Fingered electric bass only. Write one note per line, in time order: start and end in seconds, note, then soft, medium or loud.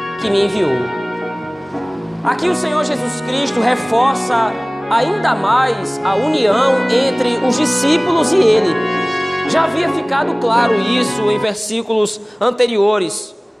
0.00 0.15 E1 medium
0.21 0.36 F1 medium
0.39 0.83 F#1 loud
0.90 1.34 A#1 medium
1.42 1.85 F#1 medium
1.93 2.21 A1 medium
2.25 2.41 A#1 medium
2.43 2.87 B1 loud
2.94 3.38 D#2 loud
3.46 3.73 B1 medium
3.78 3.94 G#1 medium
3.96 4.24 B1 medium
4.29 4.45 C2 medium
4.47 4.91 C#2 medium
4.98 5.42 D#2 medium
5.49 5.92 C#2 loud
6.00 6.28 A1 medium
6.32 6.48 A#1 medium
6.51 6.94 B1 loud
7.03 7.45 A#1 loud
7.53 7.96 B1 loud
8.04 8.31 G#1 medium
8.35 8.51 A1 medium
8.54 8.97 A#1 loud
9.04 9.47 F#1 medium
9.55 9.98 G#1 loud
10.05 10.48 A#1 loud
10.56 10.98 B1 loud
11.06 11.45 C#2 loud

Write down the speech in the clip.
que me enviou. Aqui o Senhor Jesus Cristo reforça ainda mais a união entre os discípulos e ele. Já havia ficado claro isso em versículos anteriores,